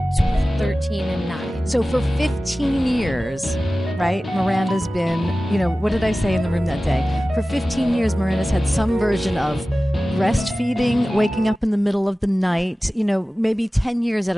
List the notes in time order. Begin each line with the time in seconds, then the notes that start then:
Already playing: F#1 F#5
0.19 A#1 F#2 E3 A#3 C#4 F#5
0.33 C#2 F#2 E3 A#3 C#4 E5
0.59 C#5
0.74 D#2
0.99 F#2 E3 A#3 C#4
1.15 E2 F#2 E3 A#3 C#4
1.24 B4
1.40 G#3 C#4 E4 F#4 A#4
1.55 D#2
1.82 F#2 E3 A#3 C#4
1.96 C#2 F#2 E3 A#3 C#4
2.21 G#3 C#4 E4 F#4 A#4
2.37 A#1
2.62 F#2 E3 A#3 C#4
2.77 E1 F#2 E3 A#3 C#4
3.03 A#1
3.19 B1 C#5
3.43 D#2 B2 F#3 A3 D#4
3.48 C#5
3.59 F#2 B2 F#3 A3 D#4
3.87 D#5
3.99 G#2 A3 C#4 D#4 F#4 B4 F#5
4.24 B2 F#3 A3 D#4 F#5
4.40 A2 B2 F#3 A3 D#4
4.69 B5
4.80 G#2 C#4 D#4 F#4 A4 B4
5.07 B2 F#3 A3 D#4
5.22 F#2 B2 F#3 A3 D#4 A5
5.62 D#2
5.66 F#5
5.89 B2 F#3 A3 D#4 D#5
6.02 A1 B2 F#3 A3 D#4
6.29 F1 E5
6.43 F#1 G#3 C#4 E4 F#4 A#4
6.69 A#1 F#2 E3 A#3 C#4
6.84 C#2 F#2 E3 A#3 C#4 F#5
7.14 F#5
7.24 D#2
7.30 E5
7.50 F#2 E3 A#3 C#4
7.65 E2 F#2 E3 A#3 C#4
7.81 D#5
7.91 C#5
8.04 D#2 G#3 C#4 E4 F#4 A#4
8.31 F#2 E3 A#3 C#4 E5
8.45 C#2 F#2 E3 A#3 C#4
8.73 C#5
8.86 A#1 F#4 A#4
9.12 F#2 E3 A#3 C#4
9.27 E1 F#2 E3 A#3 C#4
9.54 B1
9.68 C#2
9.72 C#5
9.94 F2 C#3 G#3 B3 F4 C#5
10.08 G#2 C#3 G#3 B3 F4
10.38 E5
10.50 A#2 F5
10.76 C#3 G#3 B3 F4 F5
10.91 B2 C#3 G#3 B3 F4
11.10 G#5
11.17 A5
11.30 B1 A3 C#4 D#4 F#4 B4